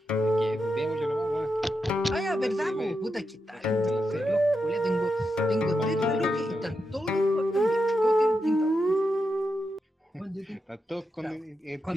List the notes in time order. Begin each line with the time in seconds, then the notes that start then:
0.09 A2 A4
0.57 A#4
1.02 A4
1.89 G3 G4
3.64 A2 A4
4.10 D5
4.54 A#4
5.37 A2 A4
5.61 D#3
5.82 A3
6.02 A#3
6.23 D#4
7.08 G3 G4
7.52 A#4
7.97 A4
8.41 D#4
8.95 G4